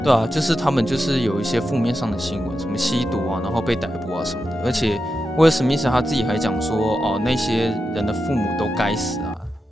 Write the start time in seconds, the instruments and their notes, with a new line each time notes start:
Already playing: trombone section F#3, cornet F#5
0.09 tuba F2, trombone section F3, euphonium G#3, french horn section C#4, cornet F5
0.51 cornet D#5
0.69 cornet C5
0.89 cornet C#5
1.27 euphonium G#3, cornet C5
1.69 cornet C#5
2.10 cornet D#5
2.48 euphonium A#3, cornet C#5
2.88 cornet C5
3.28 cornet C#5
3.68 euphonium G#3
3.89 cornet F5
4.07 cornet D#5
4.46 cornet F5
4.84 tuba D#2, euphonium F#3, trombone section A#3, french horn section D#4, cornet A#5
5.25 cornet F#5
5.64 cornet F5
6.01 euphonium A#3, cornet F#5
6.79 cornet A#5
7.18 tuba F2, euphonium G#3, cornet G#5
7.58 cornet F#5
7.98 cornet F5
8.35 euphonium C4, french horn section D4, cornet G#5
8.75 cornet A#5
8.96 cornet F#5
9.12 cornet G#5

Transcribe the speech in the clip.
对啊，就是他们就是有一些负面上的新闻，什么吸毒啊，然后被逮捕啊什么的。而且威尔史密斯他自己还讲说，哦，那些人的父母都该死啊，